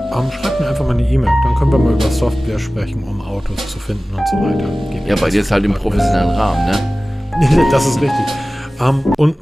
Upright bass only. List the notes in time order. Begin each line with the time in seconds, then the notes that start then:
Already playing: G1
0.71 C2
0.96 B1
1.22 C2
2.52 A#1
2.79 G#1
4.37 F1
5.95 G#1
6.72 G#1
7.50 A#1
9.07 A1